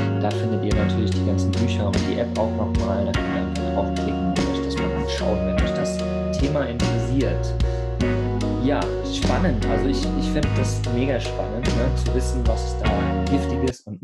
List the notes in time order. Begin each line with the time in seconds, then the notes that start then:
Already playing: G#2 D#3 F#3 A#3 C#4 F4 F#4 G#4 A#4 C#5 F5
0.29 F4 F#4 A#4 C#5, ride
0.33 F#4
0.71 F#2 D#3 A#3 C#4 F4 F#4 A#4 C#5, kick, ride
1.12 C#4 F4 F#4 A#4 C#5, ride
1.52 F4 F#4 A#4 C#5, snare, ride
1.56 A#3
1.93 F2 A3 A#3 C#4 F4 F#4 A#4 D#5, snare, ride
1.99 A#3
2.35 F4 F#4 A#4 C#5, ride
2.75 F4 F#4 A#4 C#5, kick, snare, ride
3.14 D#2 D#3 F#3 A#3 C#4 F4 F#4 A#4 D#5, kick, ride
3.19 C#4 F5
3.55 F4 F#4 A#4 C#5, ride
3.96 F4 F#4 A#4 D#5, ride
4.36 C#2 A#3 C#4 F4 F#4 A4 A#4 C#5, snare, ride
4.40 C#4 A#4
4.76 D#3 A#3 C#4 F4 F#4 A#4 C#5, ride
5.18 F#3 F4 F#4 A#4 C#5 D#5, ride
5.57 D#2 D#3 A#3 C#4 F4 F#4 A#4 C#5, kick, ride
5.62 F#3 D#5
5.99 F4 F#4 A#4 C#5, ride
6.39 F4 F#4 A#4 C#5, kick, snare, ride
6.79 A#1 A#3 C#4 F4 F#4 A#4 C#5, snare, ride
7.21 F4 F#4 A#4 C#5, ride
7.60 F4 F#4 A#4 C#5, kick, ride
7.99 G#1 G#2 F#3 G#3 B3 D#4 F#4 A#4 B4 C#5 D#5, kick, ride
8.16 F#4
8.41 D#4 F#4 A#4 B4 D#5, ride
8.64 C#4
8.82 F#4 A#4 B4 C#5, ride
9.04 C#4
9.21 F#1 F#3 G#3 B3 D#4 F#4 A#4 B4 D#5, snare, ride
9.61 G#2 F#3 G#3 B3 C#4 D#4 F#4 A#4 B4, ride
9.65 F#5
10.02 F#3 D#4 F#4 A#4 B4 D#5, ride
10.43 G#1 G#2 F#3 B3 D#4 F#4 A#4 B4 D#5, kick, ride
10.84 F#4 A#4 B4 D#5, ride
11.24 F#4 A#4 B4 D#5, ride
11.63 B1 F#3 B3 D#4 F#4 A#4 B4 D#5, ride
11.68 snare
12.06 F#4 A#4 B4 D#5, ride
12.45 F#4 A#4 B4 F5, kick, ride
12.84 D#2 D#3 A#3 C#4 F#4 A4 A#4 C#5 F5, kick, ride
12.88 F#3 A#4 F5
13.26 C#4 F#4 A#4 C#5 F5, ride
13.31 A#4
13.67 F#4 A#4, ride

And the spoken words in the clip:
Da findet ihr natürlich die ganzen Bücher und die App auch nochmal. Da könnt ihr einfach draufklicken und euch das mal anschauen, wenn euch das Thema interessiert. Ja, spannend. Also ich, ich finde das mega spannend, ne, zu wissen, was es da Giftiges und